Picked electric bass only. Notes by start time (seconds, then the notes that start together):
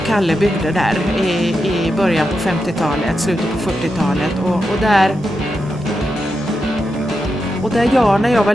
0.00 G1
0.30 G1
0.45 D2
0.61 D2
0.91 E2
1.06 D2
1.22 D2
1.38 D2
1.53 D2
1.69 D2
1.85 A2
2.00 D2
2.15 G#1
2.31 A1
2.46 A1
2.76 A1
2.92 E2
3.08 E2
3.37 A1
3.54 A#1
3.69 B1
3.85 B1
4.01 B1
4.15 B1
4.31 F#2
4.47 B1
4.64 B1
4.78 G1
4.93 G1
5.24 G1
5.39 D2
5.55 D2
5.86 G1
6.01 D2
6.18 D2
6.33 D2
6.48 D2
6.63 D2
6.79 A2
6.94 D2
7.09 D2
7.25 F#1
7.40 F#1
7.71 F#1
7.87 C#2
8.02 C#2
8.33 F#1